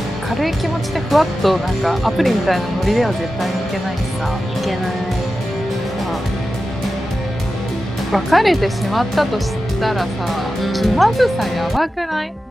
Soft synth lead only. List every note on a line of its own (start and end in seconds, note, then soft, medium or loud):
0.00 0.54 B4 loud
0.53 1.12 G4 medium
1.10 1.54 F4 medium
1.67 1.99 G4 loud
1.98 2.27 C5 loud
2.26 2.54 D5 medium
2.55 2.81 D5 medium
2.85 3.15 D5 loud
3.14 3.72 E5 loud
3.70 4.01 D5 loud
3.99 4.87 C5 loud
4.85 5.13 B4 medium
5.15 5.40 C5 medium
5.40 5.99 G4 loud
5.97 6.55 B4 medium
6.54 7.12 D5 loud
7.11 7.39 C5 loud
7.39 7.70 B4 medium
7.69 8.26 E4 medium
8.25 8.83 G4 loud
8.82 9.41 B4 loud
9.40 9.67 A4 loud
9.68 10.00 G4 loud
9.99 10.26 B4 medium
10.27 10.58 B4 loud
10.57 11.14 C5 loud
11.15 11.73 C5 loud
11.72 11.77 E5 loud